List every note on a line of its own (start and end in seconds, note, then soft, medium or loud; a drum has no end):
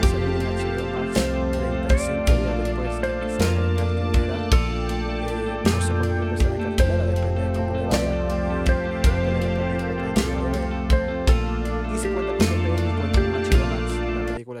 0.00 1.12 F1 medium
0.00 0.41 F2 medium
0.00 0.41 C3 medium
0.00 0.39 F3 medium
0.00 0.21 A3 medium
0.00 0.40 A3 medium
0.00 0.39 C4 medium
0.00 0.41 C4 medium
0.00 2.24 G4 medium
0.00 1.19 G4 medium
0.00 2.24 C5 medium
0.00 4.48 F5 medium
0.00 2.24 A5 medium
0.00 kick loud
0.00 ride medium
0.05 0.41 G4 medium
0.22 0.59 A3 medium
0.40 0.59 F3 medium
0.40 0.60 A3 medium
0.40 0.59 C4 medium
0.40 0.58 G4 medium
0.40 ride soft
0.59 0.98 F3 soft
0.59 0.97 A3 soft
0.59 0.96 C4 soft
0.59 0.95 G4 medium
0.78 1.52 C4 medium
0.78 ride soft
0.96 1.15 F3 soft
0.96 1.15 A3 soft
0.96 1.15 C4 soft
0.96 1.16 G4 medium
1.15 2.24 C2 medium
1.15 1.53 F2 medium
1.15 1.53 C3 medium
1.15 1.51 F3 medium
1.15 1.52 A3 medium
1.15 1.53 C4 medium
1.15 1.54 G4 medium
1.15 1.93 C5 medium
1.15 snare loud
1.15 ride medium
1.34 1.72 A3 medium
1.52 1.72 F3 medium
1.52 1.72 A3 medium
1.52 1.70 C4 medium
1.52 1.70 G4 medium
1.52 ride soft
1.71 2.09 F3 soft
1.71 2.08 A3 soft
1.71 2.08 C4 soft
1.71 2.07 G4 soft
1.89 2.35 C4 medium
1.89 3.03 D5 loud
1.89 kick medium
1.89 ride soft
2.08 2.27 F3 soft
2.08 2.27 A3 soft
2.08 2.28 C4 soft
2.08 2.27 G4 medium
2.27 3.35 A#1 medium
2.27 2.65 A#2 medium
2.27 2.62 F3 medium
2.27 2.63 A3 medium
2.27 2.64 D4 medium
2.27 2.65 F4 medium
2.27 6.75 D5 medium
2.27 6.75 A5 medium
2.27 kick loud
2.27 ride medium
2.47 2.84 A3 medium
2.63 2.83 F3 medium
2.63 2.83 A3 medium
2.63 2.82 D4 medium
2.63 2.81 F4 medium
2.63 ride soft
2.82 3.22 A3 soft
2.82 3.21 D4 soft
2.82 3.19 F4 medium
3.02 3.76 D4 medium
3.02 3.41 C5 medium
3.02 ride soft
3.20 3.41 A3 soft
3.20 3.39 D4 medium
3.20 3.39 F4 medium
3.39 4.48 F2 loud
3.39 3.77 A#2 medium
3.39 3.75 F3 medium
3.39 3.77 D4 medium
3.39 3.78 F4 medium
3.39 4.52 A#4 loud
3.39 snare loud
3.39 ride medium
3.76 3.95 F3 medium
3.76 3.96 A3 medium
3.76 3.96 D4 medium
3.76 3.95 F4 medium
3.76 ride soft
3.96 4.34 D4 soft
3.96 4.33 F4 medium
4.14 4.88 D4 medium
4.14 kick medium
4.14 ride soft
4.34 4.52 A3 soft
4.34 4.52 D4 soft
4.34 4.52 F4 medium
4.52 5.61 A#1 loud
4.52 4.90 A#2 medium
4.52 4.88 F3 medium
4.52 4.89 A3 medium
4.52 4.90 D4 medium
4.52 4.90 F4 medium
4.52 5.65 A4 loud
4.52 6.76 G5 medium
4.52 kick loud
4.52 ride medium
4.71 5.09 A3 soft
4.89 5.08 F3 medium
4.89 5.09 A3 medium
4.89 5.09 D4 medium
4.89 5.07 F4 medium
4.89 ride soft
5.09 5.47 A3 soft
5.09 5.46 D4 soft
5.09 5.45 F4 medium
5.27 6.02 D4 medium
5.27 ride soft
5.46 5.65 A3 soft
5.46 5.65 D4 soft
5.46 5.65 F4 soft
5.64 6.74 F2 medium
5.64 6.03 A#2 medium
5.64 6.01 F3 medium
5.64 6.03 A3 medium
5.64 6.03 D4 medium
5.64 6.04 F4 medium
5.64 6.46 A4 medium
5.64 snare loud
5.64 ride medium
5.84 6.22 A3 medium
6.03 6.22 F3 medium
6.03 6.22 A3 medium
6.03 6.22 D4 medium
6.03 6.20 F4 medium
6.03 ride soft
6.21 6.60 A3 soft
6.21 6.59 D4 soft
6.21 6.57 F4 soft
6.40 6.86 D4 medium
6.40 kick medium
6.40 ride soft
6.46 6.82 G4 medium
6.59 6.78 A3 soft
6.59 6.79 D4 soft
6.59 6.78 F4 soft
6.78 7.88 F1 medium
6.78 7.16 F2 medium
6.78 7.16 C3 medium
6.78 7.15 F3 medium
6.78 7.15 A3 medium
6.78 7.16 C4 medium
6.78 7.17 G4 medium
6.78 11.24 G4 medium
6.78 11.24 C5 medium
6.78 7.93 C5 medium
6.78 11.24 F5 medium
6.78 11.24 A5 medium
6.78 kick loud
6.78 ride medium
6.98 7.36 A3 soft
7.16 7.35 F3 medium
7.16 7.35 A3 medium
7.16 7.35 C4 medium
7.16 7.34 G4 medium
7.16 ride soft
7.35 7.73 F3 soft
7.35 7.73 A3 soft
7.35 7.72 C4 soft
7.35 7.71 G4 soft
7.54 8.30 C4 medium
7.54 ride soft
7.72 7.91 F3 soft
7.72 7.91 A3 soft
7.72 7.92 C4 soft
7.72 7.91 G4 soft
7.91 9.00 C2 medium
7.91 8.29 F2 medium
7.91 8.30 C3 medium
7.91 8.28 F3 medium
7.91 8.29 A3 medium
7.91 8.29 C4 medium
7.91 8.30 G4 medium
7.91 8.69 D5 medium
7.91 snare loud
7.91 ride medium
8.13 8.50 A3 medium
8.29 8.48 F3 medium
8.29 8.48 A3 medium
8.29 8.49 C4 medium
8.29 8.48 G4 medium
8.29 ride soft
8.49 8.87 F3 soft
8.49 8.86 A3 soft
8.49 8.86 C4 soft
8.49 8.85 G4 soft
8.66 9.41 C4 soft
8.66 9.05 C5 medium
8.66 kick medium
8.66 ride soft
8.86 9.04 F3 soft
8.86 9.04 A3 medium
8.86 9.05 C4 soft
8.86 9.04 G4 medium
9.04 10.12 F1 loud
9.04 9.42 F2 medium
9.04 9.42 C3 medium
9.04 9.40 F3 medium
9.04 9.41 A3 medium
9.04 9.42 C4 medium
9.04 9.43 G4 medium
9.04 9.85 C5 medium
9.04 kick loud
9.04 ride medium
9.23 9.59 A3 medium
9.41 9.60 F3 medium
9.41 9.61 A3 medium
9.41 9.60 C4 medium
9.41 9.59 G4 medium
9.41 ride soft
9.60 9.99 F3 soft
9.60 9.98 A3 soft
9.60 9.97 C4 soft
9.60 9.97 G4 medium
9.79 10.52 C4 medium
9.79 ride soft
9.85 10.20 A#4 medium
9.98 10.16 F3 soft
9.98 10.17 A3 soft
9.98 10.17 C4 soft
9.98 10.16 G4 medium
10.16 11.24 C2 medium
10.16 10.54 F2 medium
10.16 10.54 C3 medium
10.16 10.52 F3 medium
10.16 10.53 A3 medium
10.16 10.54 C4 medium
10.16 10.54 G4 medium
10.16 10.94 A4 medium
10.16 snare loud
10.16 ride medium
10.34 10.71 A3 medium
10.53 10.72 F3 medium
10.53 10.72 A3 medium
10.53 10.72 C4 medium
10.53 10.71 G4 medium
10.53 ride soft
10.72 11.10 F3 soft
10.72 11.09 A3 soft
10.72 11.08 C4 medium
10.72 11.07 G4 medium
10.90 11.35 C4 medium
10.90 11.30 C5 medium
10.90 kick medium
10.90 ride soft
11.08 11.27 F3 soft
11.08 11.28 A3 soft
11.08 11.28 C4 medium
11.08 11.27 G4 medium
11.27 12.36 A#1 medium
11.27 11.65 A#2 medium
11.27 11.64 F3 medium
11.27 14.37 A3 medium
11.27 11.65 A3 medium
11.27 11.65 D4 medium
11.27 11.66 F4 medium
11.27 12.04 A4 loud
11.27 14.37 D5 medium
11.27 14.37 F5 medium
11.27 14.37 A5 medium
11.27 kick loud
11.27 ride medium
11.46 11.84 A3 medium
11.65 11.84 F3 medium
11.65 11.84 A3 medium
11.65 11.85 D4 medium
11.65 11.83 F4 medium
11.65 ride soft
11.85 12.22 A3 soft
11.85 12.21 D4 soft
11.85 12.20 F4 medium
12.03 12.77 D4 medium
12.03 12.42 G4 medium
12.03 ride soft
12.21 12.39 A3 soft
12.21 12.40 D4 soft
12.21 12.40 F4 medium
12.39 13.48 F2 medium
12.39 12.77 A#2 medium
12.39 12.76 F3 medium
12.39 12.77 A3 medium
12.39 12.77 D4 medium
12.39 12.78 F4 medium
12.39 13.17 A4 medium
12.39 snare loud
12.39 ride medium
12.59 12.96 A3 medium
12.77 12.96 F3 medium
12.77 12.96 A3 medium
12.77 12.96 D4 medium
12.77 12.94 F4 medium
12.77 ride soft
12.95 13.34 A3 soft
12.95 13.34 D4 medium
12.95 13.32 F4 medium
13.13 13.89 D4 medium
13.13 13.54 G4 medium
13.13 kick loud
13.13 ride soft
13.33 13.51 A3 soft
13.33 13.52 D4 soft
13.33 13.52 F4 medium
13.52 14.37 A#1 loud
13.52 13.89 A#2 medium
13.52 13.88 F3 medium
13.52 13.89 A3 medium
13.52 13.89 D4 medium
13.52 13.90 F4 medium
13.52 14.37 F4 medium
13.52 kick loud
13.52 ride medium
13.70 14.08 A3 medium
13.89 14.08 F3 medium
13.89 14.09 A3 medium
13.89 14.08 D4 medium
13.89 14.07 F4 medium
13.89 ride soft
14.08 14.37 A3 soft
14.08 14.37 D4 soft
14.08 14.37 F4 medium
14.27 14.37 D4 medium
14.27 ride soft